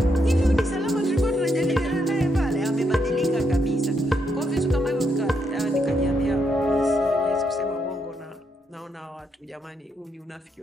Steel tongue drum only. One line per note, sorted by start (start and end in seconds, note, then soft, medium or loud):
0.00 0.14 C#4 medium
0.15 0.28 E4 medium
0.29 0.43 E4 medium
0.44 0.57 C#4 medium
0.74 0.86 G#4 medium
0.88 1.02 C#4 medium
1.03 1.11 F#4 medium
1.17 1.31 B4 medium
1.33 1.46 B4 medium
1.47 1.61 E4 medium
1.62 1.75 C#4 medium
1.92 2.05 E4 medium
2.06 2.19 E4 medium
2.21 2.34 C#4 medium
2.36 2.44 C#4 medium
2.51 2.63 G#4 medium
2.65 2.78 C#4 medium
2.80 2.88 F#4 medium
2.94 3.09 B4 medium
3.10 3.23 B4 medium
3.23 3.38 E4 medium
3.39 3.51 C#4 medium
3.53 3.67 C#4 loud
3.68 3.81 D#4 medium
3.83 3.96 D#4 medium
3.98 4.10 C#4 medium
4.12 4.20 C#4 medium
4.27 4.39 G#4 medium
4.41 4.55 C#4 medium
4.57 4.64 F#4 medium
4.71 4.85 B4 medium
4.86 4.99 B4 medium
5.00 5.14 C#4 medium
5.16 5.29 G#4 medium
5.45 5.57 C#4 medium
5.59 5.73 C#4 medium
5.74 5.86 C#5 medium
5.88 6.15 C#4 medium